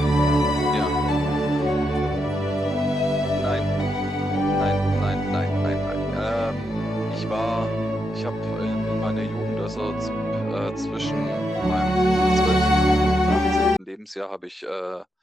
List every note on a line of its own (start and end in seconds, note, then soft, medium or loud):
0.00 2.13 D2 medium
0.00 2.13 D3 medium
0.00 0.52 A4 soft
0.00 0.52 D5 medium
0.06 0.54 F#3 soft
0.06 0.54 D4 soft
0.06 1.08 B5 medium
0.55 1.08 F#4 soft
0.55 1.10 F#4 soft
0.55 1.09 F#5 soft
0.59 1.11 A3 soft
1.08 1.64 F#3 soft
1.08 1.64 D4 soft
1.08 1.62 A4 soft
1.08 1.62 D5 soft
1.08 1.63 A5 medium
1.62 2.16 A3 soft
1.62 2.16 F#4 soft
1.62 1.89 C#5 medium
1.62 2.16 F#5 soft
1.90 2.17 D5 medium
2.15 6.68 G1 medium
2.15 6.68 G2 soft
2.15 2.66 G3 soft
2.15 2.66 D4 soft
2.15 2.67 B4 soft
2.15 2.67 D5 soft
2.15 3.80 E5 medium
2.69 3.24 B3 soft
2.69 3.24 G4 soft
2.69 3.23 B4 soft
3.23 3.78 G3 soft
3.23 3.79 D4 soft
3.23 3.79 B4 soft
3.23 3.79 D5 soft
3.78 4.35 B3 soft
3.78 4.35 G4 soft
3.78 4.34 B4 soft
3.78 4.35 F#5 medium
4.33 4.87 G3 soft
4.33 4.87 D4 soft
4.33 4.88 B4 soft
4.33 4.88 D5 soft
4.33 4.93 G5 medium
4.91 5.49 B3 soft
4.91 5.50 G4 soft
4.91 5.49 B4 soft
4.91 5.50 F#5 medium
5.49 6.08 G3 soft
5.49 6.08 D4 soft
5.49 6.08 B4 soft
5.49 6.08 D5 soft
5.49 6.08 E5 soft
6.08 6.68 B3 soft
6.08 6.68 G4 soft
6.08 6.69 B4 soft
6.08 6.67 D5 medium
6.67 11.34 A1 soft
6.67 10.95 A2 soft
6.67 7.24 E3 soft
6.67 7.25 C#4 soft
6.67 7.26 C#4 soft
6.67 7.26 A4 soft
6.67 7.88 D5 medium
7.28 7.89 A3 soft
7.28 7.90 E4 soft
7.33 7.93 E4 soft
7.33 7.92 C#5 soft
7.90 9.73 A3 soft
7.90 8.54 C#4 soft
7.90 8.54 A4 soft
7.90 10.38 C#5 soft
8.57 9.18 E4 soft
8.57 9.17 C#5 soft
9.17 9.74 C#4 soft
9.17 9.74 A4 soft
9.77 10.38 B3 soft
9.77 10.39 E4 soft
9.77 10.39 C#5 soft
10.37 10.99 C#4 soft
10.37 11.00 C#4 soft
10.37 11.00 A4 soft
10.98 11.27 D3 soft
10.98 11.58 A3 soft
10.98 11.29 D4 soft
10.98 11.29 E4 soft
10.98 11.60 C#5 soft
10.98 11.28 D5 soft
11.29 11.58 E3 soft
11.29 11.59 E4 soft
11.29 11.59 E5 medium
11.59 13.77 D2 medium
11.59 11.86 F#3 soft
11.59 13.30 F#3 medium
11.59 11.86 D4 soft
11.59 13.31 F#4 medium
11.59 13.31 F#5 loud
11.89 12.17 A3 medium
11.89 12.17 F#4 soft
12.18 12.45 F#3 medium
12.18 12.46 D4 soft
12.45 12.73 A3 soft
12.45 12.73 F#4 soft
12.74 13.00 F#3 medium
12.74 13.00 D4 medium
13.02 13.31 A3 soft
13.02 13.30 F#4 soft
13.30 13.59 F#3 soft
13.30 13.77 G3 medium
13.30 13.58 D4 soft
13.30 13.77 G4 medium
13.30 13.77 G5 medium
13.59 13.77 A3 soft
13.59 13.77 F#4 soft